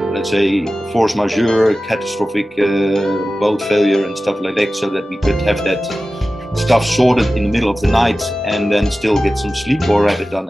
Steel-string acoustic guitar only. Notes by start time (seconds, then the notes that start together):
0.67 F5
1.32 D5
1.48 C5
1.66 B4
2.95 B4
3.44 A4
3.61 E5
3.94 D5
4.58 D5
5.25 F5
5.58 E5
5.91 D5
6.58 C5
6.89 C5
7.88 C5
8.21 E5
8.86 F5
9.16 G5
9.82 F5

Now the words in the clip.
let's say force majeure catastrophic uh, boat failure and stuff like that so that we could have that stuff sorted in the middle of the night and then still get some sleep or have it done